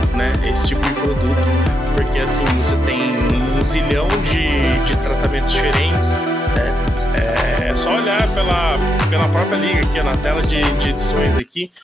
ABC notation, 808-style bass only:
X:1
M:4/4
L:1/16
Q:"Swing 16ths" 1/4=147
K:Em
V:1 name="808-style bass" clef=bass
C,,8 z3 E,,4- E,, | D,,,8 D,,2 D,,2 z3 E,,, | D,,,8 D,,,2 C,,4 E,,,2 | E,,,8 E,,2 E,,2 z3 F,,, |
E,,,8 E,,,2 A,,,2 z4 | G,,,8 G,,2 G,,2 z3 A,,, | G,,,8 G,,,2 D,,,4 D,,2 |]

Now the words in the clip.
né, esse tipo de produto, porque assim, você tem um zilhão de, de tratamentos diferentes, né, é, é só olhar pela, pela própria liga aqui, na tela de, de edições aqui,